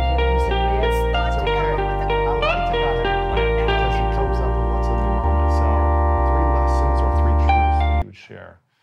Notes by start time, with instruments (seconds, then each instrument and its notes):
Already playing: sub bass C2, tonewheel organ C4 D#4 G4 A#4, electric slide guitar F5
0.18 electric slide guitar A#4
0.46 sub bass A#1
0.51 electric slide guitar G4
0.83 electric slide guitar A#4
1.14 electric slide guitar F5
1.40 sub bass G1, tonewheel organ D4 F4 G4 A#4
1.47 electric slide guitar A#4
1.78 electric slide guitar G4
2.10 electric slide guitar A#4
2.36 sub bass F1
2.42 electric slide guitar F5
2.74 electric slide guitar A#4
3.05 electric slide guitar G4
3.32 sub bass A1
3.37 electric slide guitar A#4
3.68 electric slide guitar G4
4.27 sub bass A#1
5.23 sub bass D2, tonewheel organ D4 F4 G4 A#4
6.17 sub bass C2
7.13 sub bass D2
7.49 electric slide guitar G5
7.81 electric slide guitar F5